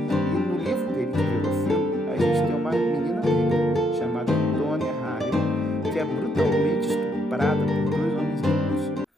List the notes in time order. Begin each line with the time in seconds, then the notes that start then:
Already playing: A#4
0.08 G2 D#3 G3 C4 D4 G4
0.12 C5
0.34 G3 C4 D4 G4
0.59 G3 C4 D4 G4
0.66 C5
0.87 G3 C4 D4 G4
1.13 G2 D#3 G3 C4 D4 G4
1.18 A#4
1.44 C5
1.65 G3 C4 D4 G4
1.70 A4
1.92 G3 C4 D4 G4
2.17 G2 D3 F3 A#3 F4 A4
2.21 A#4
2.44 F3 A#3 F4 A4
2.70 F3 A#3 F4 A4 A#4
2.96 F3 A#3 F4 A4
3.22 G2 D3 F3 A#3 F4 A4
3.26 A4
3.51 A#4
3.74 F3 A#3 F4 A4
4.00 F3 A#3 F4 A4
4.27 G2 D#3 A3 C4 D#4 G4 C5
4.53 A3 C4 D#4 G4
4.79 A3 C4 D#4 G4 C5
5.05 A3 C4 D#4 G4
5.20 D5
5.32 G2 D#3 A3 C4 D#4 G4 C5
5.82 A3 C4 D#4 G4 A4
5.92 A#4
5.99 A4
6.08 A3 C4 D#4 G4
6.35 G2 D3 G3 A#3 D4 G4 A#4
6.45 A4
6.52 A#4
6.60 G3 A#3 D4 G4
6.87 G3 A#3 D4 G4 A#4
7.12 G3 A#3 D4 G4
7.39 G2 D3 G3 A#3 D4 G4 A4
7.68 A#4
7.86 C5
7.92 G3 A#3 D4 G4 A#4
8.18 G3 A#3 D4 G4
8.43 G2 D#3 G3 C4 D4 G4 C5
8.69 G3 C4 D4 G4
8.96 G3 C4 D4 G4 C5